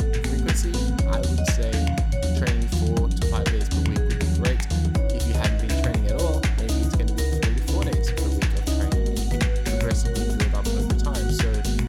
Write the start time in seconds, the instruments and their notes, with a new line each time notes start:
Already playing: fm electric piano A3 B3 C4 G4, string machine F#5 F#6
0.00 vibraphone A4
0.14 clap, closed hi-hat, high bongo, low conga
0.24 analog synth bass A1, fm electric piano A3 B3 C4 G4, finger snap, open hi-hat
0.39 closed hi-hat
0.48 kick, clap, closed hi-hat, high bongo
0.63 closed hi-hat
0.73 analog synth bass A1, fm electric piano A3 B3 C4 B4, open hi-hat, high bongo
0.88 closed hi-hat, high conga
0.98 fm electric piano D#3 F3 F#3 C#4, vibraphone C#5, kick, closed hi-hat
1.13 closed hi-hat, high bongo
1.23 analog synth bass D#2, open hi-hat
1.38 vibraphone D#5, closed hi-hat, high bongo, high conga
1.48 kick, clap, closed hi-hat
1.63 closed hi-hat
1.73 analog synth bass D#2, fm electric piano D#3 F3 F#3 C#4, vibraphone F5, clap, open hi-hat, high bongo, high conga
1.87 finger snap, low conga
1.98 finger snap, kick, closed hi-hat, high bongo
2.12 vibraphone C#5, closed hi-hat, low conga
2.22 analog synth bass D#2, fm electric piano D#3 F3 F#3 C#4, open hi-hat
2.37 closed hi-hat, high bongo
2.47 kick, clap, closed hi-hat
2.61 closed hi-hat, high bongo
2.72 analog synth bass D#2, fm electric piano D#3 F3 F#3 F4, open hi-hat
2.86 closed hi-hat, high conga
2.96 fm electric piano D#3 F3 F#3 C#4, kick, closed hi-hat, high bongo
3.11 closed hi-hat
3.22 analog synth bass D#2, vibraphone A#4, kick, open hi-hat, high bongo
3.36 closed hi-hat, high conga
3.46 kick, clap, closed hi-hat
3.61 closed hi-hat, high bongo
3.71 analog synth bass D#2, fm electric piano D#3 F3 F#3 C#4, open hi-hat, high conga
3.86 finger snap, closed hi-hat, high bongo, low conga
3.96 vibraphone G#4, kick, closed hi-hat
4.10 clap, closed hi-hat, low conga
4.20 analog synth bass D#2, fm electric piano D#3 F3 F#3 C#4, finger snap, open hi-hat, high bongo
4.35 closed hi-hat
4.45 kick, clap, closed hi-hat, high bongo
4.60 finger snap, closed hi-hat
4.70 analog synth bass D#2, fm electric piano D#3 F3 F#3 F4, open hi-hat
4.85 closed hi-hat, high bongo, high conga
4.94 fm electric piano C#4 D#4 E4 B4, vibraphone C#5, string machine F#5 F#6, kick, closed hi-hat, high bongo, shaker
5.10 closed hi-hat
5.20 analog synth bass C#2, open hi-hat, shaker
5.34 vibraphone D#5, closed hi-hat, high bongo, high conga, shaker
5.45 kick, clap, closed hi-hat, shaker
5.59 closed hi-hat, high bongo
5.69 analog synth bass C#2, fm electric piano C#4 D#4 E4 B4, vibraphone E5, clap, open hi-hat, high conga, shaker
5.84 finger snap, closed hi-hat, low conga, shaker
5.94 finger snap, kick, closed hi-hat, high bongo, shaker
6.09 vibraphone C#5, closed hi-hat, low conga
6.18 analog synth bass C#2, fm electric piano C#4 D#4 E4 B4, open hi-hat, high bongo, shaker
6.33 closed hi-hat, shaker
6.43 kick, clap, closed hi-hat, shaker
6.58 closed hi-hat, high bongo
6.68 analog synth bass C#2, fm electric piano C#4 D#4 E4 D#5, open hi-hat, shaker
6.82 closed hi-hat, high bongo, high conga, shaker
6.93 fm electric piano C#4 D#4 E4 B4, kick, closed hi-hat, shaker
7.08 closed hi-hat
7.18 analog synth bass C#2, vibraphone A#4, open hi-hat, high bongo, shaker
7.32 closed hi-hat, high conga, shaker
7.43 kick, clap, closed hi-hat, high bongo, shaker
7.58 closed hi-hat
7.67 analog synth bass C#2, fm electric piano C#4 D#4 E4 B4, open hi-hat, high conga, shaker
7.82 finger snap, high bongo, low conga, shaker
7.92 vibraphone A#4, kick, closed hi-hat, shaker
8.07 clap, closed hi-hat, high bongo, low conga
8.17 analog synth bass C#2, fm electric piano C#4 D#4 E4 B4, finger snap, open hi-hat, shaker
8.32 closed hi-hat, shaker
8.42 kick, clap, closed hi-hat, high bongo, shaker
8.57 closed hi-hat
8.67 analog synth bass C#2, fm electric piano C#4 D#4 E4 D#5, open hi-hat, high bongo, shaker
8.81 closed hi-hat, high conga, shaker
8.91 fm electric piano G#3 A#3 B3 F#4, vibraphone A#4, kick, closed hi-hat, shaker
9.06 closed hi-hat, high bongo
9.17 analog synth bass G#1, open hi-hat, shaker
9.31 vibraphone B4, closed hi-hat, high bongo, high conga, shaker
9.41 kick, clap, closed hi-hat, shaker
9.56 closed hi-hat
9.66 analog synth bass G#1, fm electric piano G#3 A#3 B3 F#4, vibraphone C#5, clap, open hi-hat, high bongo, high conga, shaker
9.80 finger snap, closed hi-hat, low conga, shaker
9.90 finger snap, kick, closed hi-hat, high bongo, shaker
10.05 vibraphone A#4, closed hi-hat, low conga
10.15 analog synth bass G#1, fm electric piano G#3 A#3 B3 F#4, open hi-hat, shaker
10.29 closed hi-hat, high bongo, shaker
10.40 kick, clap, closed hi-hat, shaker
10.54 closed hi-hat, high bongo
10.65 analog synth bass G#1, fm electric piano G#3 A#3 B3 A#4, open hi-hat, shaker
10.79 closed hi-hat, high conga, shaker
10.89 fm electric piano G#3 B3 F#4, kick, closed hi-hat, high bongo, shaker
11.05 closed hi-hat
11.14 analog synth bass G#1, vibraphone F#4, open hi-hat, high bongo, shaker
11.29 closed hi-hat, high conga, shaker
11.40 kick, clap, closed hi-hat, shaker
11.54 closed hi-hat, high bongo
11.64 analog synth bass G#1, fm electric piano G#3 A#3 B3 F#4, open hi-hat, high conga, shaker
11.79 finger snap, high bongo, low conga, shaker